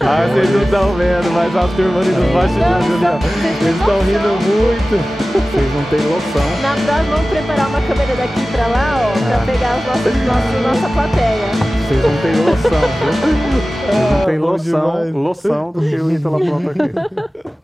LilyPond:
<<
  \new Staff \with { instrumentName = "Lead electric guitar" } { \time 4/4 \key a \major \tempo 4 = 151 d''2 r4 <fis'' a''>8 <d'' b''>8 | <fis'' d'''>8 d'''8 r8 e''8 a''4 b''8 a''8 | r1 | r1 |
e''8. d''8. e''8 e''4 a''8 fis''8~ | fis''4 e''4 cis''4. r8 | e''8. d''8. e''8 e''4 a''4 | fis''4 e''4 cis''4. r8 |
e''8. d''8. e''8 e''4 gis''4 | }
  \new Staff \with { instrumentName = "Overdriven electric guitar" } { \time 4/4 \key a \major <d a>8 <d a>8 <d a>8 <d a>8 <d a>8 <d a>8 <d a>8 <d a>8 | <d a>8 <d a>8 <d a>8 <d a>8 <d a>8 <d a>8 <d a>8 <d a>8 | <d a d'>8 <d a d'>8 <d a d'>8 <d a d'>8 <d a d'>8 <d a d'>8 <d a d'>8 <d a d'>8 | <d a d'>8 <d a d'>8 <d a d'>8 <d a d'>8 <d a d'>8 <d a d'>8 <d a d'>8 <d a d'>8 |
<a, e a>1 | <a, e a>1 | <a, e a>1 | <a, e a>1 |
<e, b, e>1 | }
  \new Staff \with { instrumentName = "Overdriven electric guitar" } { \time 4/4 \key a \major <d a d'>2 <d a d'>8 <d a d'>4 <d a d'>8~ | <d a d'>2 <d a d'>8 <d a d'>4 r8 | <d a d'>4. <d a d'>4. <d a d'>4 | <d a d'>4. <d a d'>4. <d a d'>4 |
r1 | r1 | r1 | r1 |
<e, b, e>2 <e, b, e>2 | }
  \new Staff \with { instrumentName = "Overdriven electric guitar" } { \clef bass \time 4/4 \key a \major <d fis>8 <d fis>8 <d fis>8 <d fis>8 <d fis>8 <d fis>8 <d fis>8 <d fis>8 | <d fis>8 <d fis>8 <d fis>8 <d fis>8 <d fis>8 <d fis>8 <d fis>8 <d fis>8 | <d fis a d'>8 <d fis a d'>8 <d fis a d'>8 <d fis a d'>8 <d fis a d'>8 <d fis a d'>8 <d fis a d'>8 <d fis a d'>8 | <d fis a d'>8 <d fis a d'>8 <d fis a d'>8 <d fis a d'>8 <d fis a d'>8 <d fis a d'>8 <d fis a d'>8 <d fis a d'>8 |
<a, e a cis' e'>2.~ <a, e a cis' e'>8 <a, e a cis' e'>8 | <a, e a cis' e'>2.~ <a, e a cis' e'>8 <a, e a cis' e'>8 | <a, e a cis' e'>2.~ <a, e a cis' e'>8 <a, e a cis' e'>8 | <a, e a cis' e'>2.~ <a, e a cis' e'>8 <a, e a cis' e'>8 |
<e gis b e'>2.~ <e gis b e'>8 <e gis b e'>8 | }
  \new Staff \with { instrumentName = "Picked electric bass" } { \clef bass \time 4/4 \key a \major d,8 d,8 d,8 b,,8 d,8 d,8 d,8 d,8 | d,8 d,8 d,8 b,,8 d,8 d,8 d,8 d,8 | d,8 d,8 d,4 d8 d,8 d,8 b,,8 | d,8 d,8 d,4 d,8 d,8 d,8 d,8 |
a,,8 a,8 a,,8 fis,8 e,8 a,,8 a,,4 | a,,8 a,,8 a,,4 fis,,8 a,,8 a,8 fis,8 | a,,8 a,8 a,,8 fis,8 e,8 a,,8 a,,4 | a,,8 a,,8 a,,4 fis,,8 a,,8 a,8 dis,8 |
e,,8 e,8 e,,8 d,8 b,,8 e,,8 e,,4 | }
  \new DrumStaff \with { instrumentName = "Drums" } \drummode { \time 4/4 cymc4 <cymc sn>8 bd8 <cymc bd>8 bd8 <cymc sn>4 | <cymc bd>4 <cymc sn>8 bd8 <cymc bd>8 bd8 <cymc sn>4 | <cymc bd>8 cymc8 <cymc sn>8 <cymc bd>8 <cymc bd>8 cymc8 <cymc sn>8 <cymc bd>8 | <cymc bd>8 cymc8 <cymc sn>8 <cymc bd>8 <cymc bd>8 cymc8 <cymc sn>8 sn8 |
<cymc bd>8 cymc8 <cymc sn>8 <cymc bd>8 <cymc bd>8 cymc8 <cymc sn>8 <cymc bd>8 | <cymc bd>8 cymc8 <cymc sn>8 <cymc bd>8 <cymc bd>8 cymc8 <cymc sn>8 <cymc bd>8 | <cymc bd>8 cymc8 <cymc sn>8 <cymc bd>8 <cymc bd>8 cymc8 <cymc sn>8 <cymc bd>8 | <cymc bd>8 cymc8 <cymc sn>8 <cymc bd>8 <cymc bd>8 cymc8 <cymc sn>8 <cymc bd>8 |
<cymc bd>8 cymc8 <cymc sn>8 <cymc bd>8 <cymc bd>8 cymc8 <cymc sn>8 <cymc bd>8 | }
>>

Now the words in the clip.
Ah, vocês não estão vendo, mas a turma ali dos bastidores não ali, estão- ó. Eles estão rindo muito. Vocês não têm noção. Na próxima, vamos preparar uma câmera daqui pra lá, ó, pra Ah. pegar os nossos, nossos- nossa plateia. Vocês não têm noção, viu? Vocês não Ah, têm noção, noção do que o Ítalo apronta aqui.